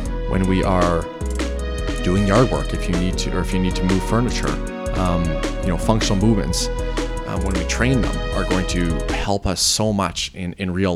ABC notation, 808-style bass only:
X:1
M:4/4
L:1/16
Q:1/4=156
K:Fblyd
V:1 name="808-style bass" clef=bass
=E,,,3 E,,,3 E,,,4 z2 =B,,,4- | =B,,,2 =E,,, E,,,3 E,,,4 E,,,2 E,,,2 E,,,2 | E,,,3 E,,,3 E,,,6 E,,,4 | z2 E,,, E,,,2 G,,, E,,,4 E,,,2 E,,,2 E,,,2 |
=E,,,3 E,,,3 E,,,4 z2 =B,,,4- | =B,,,2 =E,,, E,,,3 E,,,4 E,,,2 E,,,2 E,,,2 |]